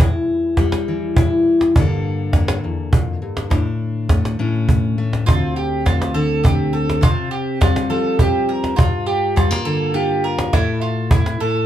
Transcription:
Already playing: G3
0.00 E2 E4
0.57 G3, cajon bass, cajon slap
0.72 cajon slap
0.88 E3
1.17 E4, cajon bass
1.61 cajon slap
1.76 G2 D3 A#3 D4 A4, cajon bass
2.33 A#3, cajon bass, cajon slap
2.48 cajon slap
2.64 E2
2.93 F2, cajon bass
3.22 G2
3.37 cajon slap
3.50 A2 D4, cajon bass, cajon slap
3.65 cajon slap
4.09 A3, cajon bass, cajon slap
4.25 cajon slap
4.39 A2 C#4, cajon slap
4.54 cajon slap
4.69 cajon bass
4.84 cajon slap
4.98 A3
5.13 cajon slap
5.26 D2 C4 F4, cajon bass
5.56 G4
5.86 A3 F4, cajon bass, cajon slap
6.02 cajon slap
6.14 D3 A4
6.44 C4 G4, cajon bass
6.73 A4
6.90 cajon slap
7.01 C3 C4 F4, cajon bass
7.31 G4
7.61 G3 F4, cajon bass, cajon slap
7.76 cajon slap
7.90 F3 A4
8.19 C4 G4, cajon bass
8.49 A#4
8.64 cajon slap
8.76 G2 F4, cajon bass
9.06 G4
9.36 G3 F4, cajon bass, cajon slap
9.51 A#3, cajon slap
9.65 D3 A4
9.94 F4 G4
10.24 A#4
10.38 cajon slap
10.53 A2 E4 A4, cajon bass, cajon slap
10.68 cajon slap
10.82 F4
11.11 E4, cajon bass
11.26 cajon slap
11.40 A2 A4

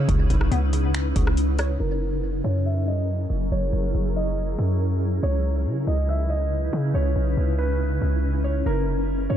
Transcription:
Already playing: C#3 C#4 D#4 E4 B4 C#5
0.09 C#2 C#3, kick, closed hi-hat
0.30 B1, kick, closed hi-hat
0.41 cross-stick
0.51 C#2 B3, closed hi-hat
0.73 C#3, closed hi-hat
0.94 finger snap, closed hi-hat
1.16 C#2 C#3, kick, closed hi-hat
1.27 cross-stick
1.37 closed hi-hat
1.59 C#5, cross-stick, closed hi-hat
1.80 F#1 F#3 C#4 E4 G#4 A#4
2.44 F#2 C#5
2.65 E5
2.88 D#5
3.30 F#1
3.52 F#1 C#5
3.73 F#1
3.95 F#1
4.16 D#5
4.59 F#2
5.23 C#2 C#3 C#4 D#4 B4 C#5
5.66 C#3
5.87 C#2 D#5
6.09 E5
6.30 D#5
6.73 C#3
6.94 C#2 C#5
7.16 B1
7.37 C#2
7.58 B4
8.02 C#2
8.44 C#5
8.66 F#1 F#3 G#4 A#4
9.30 F#2 C#5

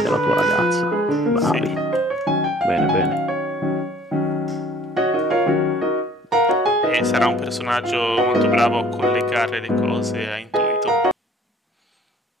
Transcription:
0.08 D3 D4 B4
0.41 G#3 G#4
0.58 F3 F4
0.92 G#3 G#4
1.09 D3 D4
1.25 A#3 A#4
1.42 D#3 F#3 C#4
1.76 D#5
1.93 C5
2.10 C#5
2.27 D#3 F#3 C#4 G#5
2.44 G5
2.61 F5
2.77 D#3 F#3 C#4 F#5
2.89 G#5
3.01 F#5
3.11 F5
3.28 C#5
3.62 D#3 F#3 C#4
4.11 D#3 F#3 C#4
4.97 F#4 C#5 D#5 F#5
5.14 D#4 F#4 A#4 D#5
5.30 F4 A#4 C#5 F5
5.46 D#3 F#3 C#4 F#4 A#4 C#5
5.81 D#4 F#4 A#4 D#5
6.32 A#4 F5 F#5 A#5
6.49 F#4 C#5 D#5 F#5
6.65 G#4 G#5
6.83 D#4 A#4 B4 D#5
6.99 G#2 F#3 B3
7.17 F4 F5
7.84 F4 F5
8.17 F#4 B4 D#5 F#5
8.34 G#2 F#3 B3 D#4 A#4 B4 D#5
8.51 F4 F5
9.02 F#4 B4 D#5 F#5
9.69 G#2 F#3 B3
10.54 G#4 B4 D#5 G#5
10.88 A#4 F5 F#5 A#5
11.04 F#4 C#5 D#5 F#5

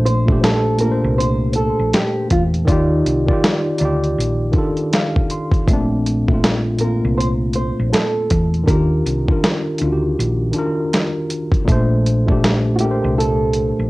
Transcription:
Already playing: A#1 A#2 A3 D4 C5
0.06 C5, closed hi-hat
0.26 A#2 A3, kick
0.30 D4 G4
0.43 A4, snare, closed hi-hat
0.78 A#2 A#3 A#4, closed hi-hat
0.83 D4 A#4
0.92 C5
1.04 C2
1.18 C5, closed hi-hat
1.53 A4, closed hi-hat
1.79 A#1
1.93 G4, snare, closed hi-hat
2.30 E2 F4, kick, closed hi-hat
2.54 closed hi-hat
2.65 D#2 D#3 D#4 D5, kick, closed hi-hat
2.69 F4 G4
3.06 C2, closed hi-hat
3.26 D#3 D5, kick
3.30 F4 G4
3.44 snare, closed hi-hat
3.78 D2 D#4 D5, closed hi-hat
3.83 F4 G4
4.04 closed hi-hat
4.18 A#1, closed hi-hat
4.52 D#3 D4, kick, closed hi-hat
4.56 F4 A4
4.77 closed hi-hat
4.93 F5, snare, closed hi-hat
5.16 kick
5.30 C6, closed hi-hat
5.52 kick, closed hi-hat
5.67 A#1 A#2 A3, kick, closed hi-hat
5.71 C4 D4
6.06 closed hi-hat
6.27 A#2 A3, kick
6.32 C4 F4
6.44 snare, closed hi-hat
6.77 A#2 A#3 A#4, closed hi-hat
6.82 C4 F4
7.04 C2
7.18 C5, closed hi-hat
7.53 C5, closed hi-hat
7.79 A#1
7.93 A4, snare, closed hi-hat
8.30 E2, kick, closed hi-hat
8.54 closed hi-hat
8.64 D#3 D4 A#4
8.68 D#2 F4 G4, kick, closed hi-hat
9.06 C2, closed hi-hat
9.26 D#3 D4, kick
9.30 F4 A#4
9.44 snare, closed hi-hat
9.78 D2 D4 D#4, closed hi-hat
9.83 F4 F#4
9.92 G4
10.19 A#1, closed hi-hat
10.52 D#3 D4, closed hi-hat
10.56 F4 A#4
10.93 snare, closed hi-hat
11.30 closed hi-hat
11.52 kick, closed hi-hat
11.65 A#1 A#2 A3, kick, closed hi-hat
11.70 D4 C5
12.06 closed hi-hat
12.25 A#2 A3, kick
12.30 D4 G4
12.44 snare, closed hi-hat
12.76 A#2 F#4, closed hi-hat
12.80 A3 D4 G4
12.84 A#4
12.91 C5
13.04 C2
13.18 A4, closed hi-hat
13.53 closed hi-hat
13.79 A#1

